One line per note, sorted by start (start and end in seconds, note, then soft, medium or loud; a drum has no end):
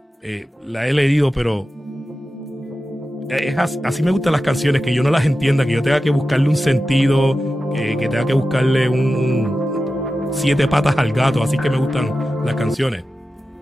0.56 12.74 D3 medium
0.56 5.43 A3 medium
0.56 7.87 F4 medium
0.56 12.74 C5 medium
0.56 cabasa soft
0.73 cabasa soft
0.87 cabasa medium
1.03 cabasa soft
1.18 cabasa soft
1.34 cabasa soft
1.48 cabasa medium
1.64 cabasa soft
1.79 cabasa soft
1.95 cabasa soft
2.10 cabasa medium
2.26 cabasa soft
2.40 cabasa soft
2.71 cabasa medium
2.87 cabasa soft
3.02 cabasa soft
3.18 cabasa soft
3.32 cabasa medium
3.48 cabasa soft
3.63 cabasa soft
3.78 cabasa soft
3.94 cabasa medium
4.09 cabasa soft
4.25 cabasa soft
4.40 cabasa soft
4.55 cabasa medium
4.71 cabasa soft
4.86 cabasa soft
5.16 cabasa medium
5.32 cabasa soft
5.47 10.33 G3 medium
5.47 cabasa soft
5.63 cabasa soft
5.77 cabasa medium
5.93 cabasa soft
6.08 cabasa soft
6.24 cabasa soft
6.38 cabasa medium
6.54 cabasa soft
6.69 cabasa soft
6.85 cabasa soft
6.99 cabasa medium
7.16 cabasa soft
7.31 cabasa soft
7.61 cabasa medium
7.77 cabasa soft
7.92 10.34 E4 medium
7.92 cabasa soft
8.08 cabasa soft
8.22 cabasa medium
8.38 cabasa soft
8.53 cabasa soft
8.69 cabasa soft
8.83 cabasa medium
8.99 cabasa soft
9.14 cabasa soft
9.30 cabasa soft
9.45 cabasa medium
9.61 cabasa soft
9.75 cabasa soft
10.06 cabasa medium
10.22 cabasa soft
10.37 12.74 A3 medium
10.37 12.74 F4 medium
10.37 cabasa soft
10.52 cabasa soft
10.67 cabasa medium
10.84 cabasa soft
10.99 cabasa soft
11.14 cabasa soft
11.29 cabasa medium
11.44 cabasa soft
11.59 finger snap medium
11.59 cabasa soft
11.75 cabasa soft
11.89 cabasa medium
12.05 cabasa soft
12.20 cabasa soft
12.51 cabasa medium
12.67 cabasa soft